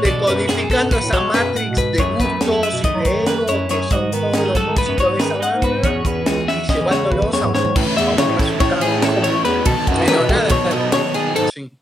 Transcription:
<<
  \new Staff \with { instrumentName = "Clean electric guitar" } { \time 9/8 \key a \lydian \tempo 4. = 94 d''8 b'8 gis'8 a'8 b'8 cis''8 b'8 fis''8 b'8 | cis''8 b'8 a'8 e''8 dis''8 cis''8 b'8 cis''8 cis''8 | dis''8 b'8 gis'8 a'8 b'8 cis''8 b'8 fis''8 b'8 | cis''8 b'8 gis'8 e''8 dis''8 cis''8 b'8 cis''8 cis''8 |
b'8 e''8 cis''8 a'8 cis''8 gis'8 a'8 cis''8 b'8 | a'8 fis'8 b'8 a'8 cis''8 dis''8 cis''8 gis'8 a'8 | }
  \new Staff \with { instrumentName = "Clean electric guitar" } { \time 9/8 \key a \lydian << { <d' fis' a'>8 fis'8 fis'16 a'16 a'8 fis'8 a'2 | <fis a e' gis'>8 a8 cis'16 e'16 b'8 a4 b'8 e'8 gis'8 | fis'8 b8 cis'16 dis'16 fis'8 a16 b16 dis'8 gis'8 dis'8 fis'8 | <e cis' fis' gis'>8 cis'8 fis'8 fis'8 cis'8 fis'2 |
r1 r8 | r1 r8 | } \\ { b,2. b,8 a,8 gis,8 | fis,1 fis,8 | gis,1 gis,8 | e,2. e,8 fis,8 gis,8 |
r1 r8 | r1 r8 | } >> }
  \new Staff \with { instrumentName = "Overdriven electric guitar" } { \time 9/8 \key a \lydian r1 r8 | r1 r8 | r1 r8 | r1 r8 |
<a, e a cis' e'>8 <a cis' e'>8 <e a cis' e'>8 <a, e a cis' e'>8 <e a cis' e'>8 <a cis' e'>8 <a, e a cis' e'>8 <a cis' e'>8 <a, e a cis' e'>8 | <b, dis fis b dis' a'>8 <fis b dis' a'>8 <fis b dis' a'>8 <b, dis fis b dis' a'>8 <fis b dis' a'>8 <fis b dis' a'>8 <b, dis fis b dis' a'>8 <fis b dis' a'>8 <b, dis fis b dis' a'>8 | }
  \new Staff \with { instrumentName = "Bass clarinet" } { \clef bass \time 9/8 \key a \lydian b,8 fis,8 fis,8 r16 fis,16 r16 a,16 b,8 fis,8 r16 b,8. | fis,8 fis,8 e,8 r16 b,16 r16 fis16 dis4 fis,8 fis,8 | gis,8 dis8 dis8 r16 dis16 r16 fis,16 gis,8 dis8 r16 gis,8. | e,8 e,8 cis,8 r8. e16 cis4 e,8 gis,8 |
a,16 r16 e,8 cis16 a,16 a,16 r16 a,16 r16 a,4. e,8 | b,16 r16 fis,8 dis16 b,16 b,16 r16 b,16 r16 b,8. r8. gis,8 | }
  \new DrumStaff \with { instrumentName = "Drums" } \drummode { \time 9/8 <hh bd>8 hh8 <hh sn>8 <hh bd>8 <hh bd>8 <hh bd>8 <hh sn>8 hh8 <hh bd>8 | <hh bd>8 <hh bd>8 <hh sn>8 hh8 <hh bd>8 <hh bd>8 <hh sn>8 hh8 <hh sn>8 | <hh bd>8 hh8 <hh sn>8 <hh bd sn>8 <hh bd>8 <hh bd>8 <hh sn>8 hh8 <hh bd>8 | <hh bd>8 <hh bd>8 <hh sn>8 sn8 <bd sn>8 sn8 bd16 bd16 sn16 tomfh16 sn16 tomfh16 |
<cymc bd>8 <cymr sn>8 <cymr sn>8 <bd cymr sn>8 <bd cymr sn>8 cymr8 <cymr sn>8 <cymr sn>8 <cymr sn>8 | <bd cymr>8 <bd cymr>8 <cymr sn>8 <bd cymr>8 <bd cymr sn>8 cymr8 <cymr sn>8 <cymr sn>8 cymr8 | }
>>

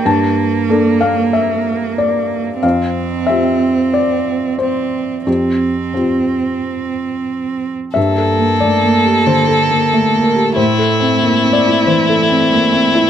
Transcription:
<<
  \new Staff \with { instrumentName = "Violin" } { \time 4/4 \key g \dorian \tempo 4 = 92 r1 | r1 | r1 | a'1 |
e'1 | }
  \new Staff \with { instrumentName = "Felt piano" } { \time 4/4 \key g \dorian << { a''4. f''8 e''4 d''4 | f''4 e''4 d''4 c''4 | g'2. r4 | e''4 d''4 c''4. bes'8 |
c''4. d''8 c''2 | } \\ { g,4 <bes d' a'>2. | f,4 <c' f' g'>2. | f,4 <c' f' g'>2. | \tuplet 3/2 { g,8 a'8 bes8 a8 bes8 g'8 d8 a'8 bes8 a8 bes8 g'8 } |
\tuplet 3/2 { a,8 a'8 c'8 bes8 c'8 e'8 e8 a'8 c'8 bes8 c'8 e'8 } | } >> }
  \new Staff \with { instrumentName = "Cello" } { \time 4/4 \key g \dorian bes1 | c'2. c'4 | c'2.~ c'8 r8 | bes1 |
a1 | }
>>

